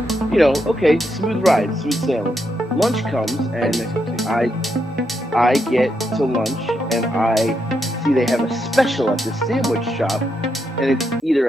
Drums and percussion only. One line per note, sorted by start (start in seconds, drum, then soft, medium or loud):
0.10 open hi-hat loud
0.55 open hi-hat medium
1.00 open hi-hat loud
1.46 open hi-hat loud
1.91 open hi-hat loud
2.37 open hi-hat loud
2.82 open hi-hat loud
3.28 open hi-hat loud
3.73 open hi-hat loud
4.19 open hi-hat loud
4.64 open hi-hat loud
5.10 open hi-hat loud
5.55 open hi-hat loud
6.00 open hi-hat loud
6.46 open hi-hat loud
6.91 open hi-hat loud
7.37 open hi-hat loud
7.82 open hi-hat loud
8.28 open hi-hat medium
8.73 open hi-hat loud
9.19 open hi-hat loud
9.64 open hi-hat loud
10.10 open hi-hat loud
10.55 open hi-hat loud
11.01 open hi-hat loud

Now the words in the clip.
you know, okay, smooth ride, smooth sailing. Lunch comes I and tea. I I get to lunch and I see they have a special at the sandwich shop and it's either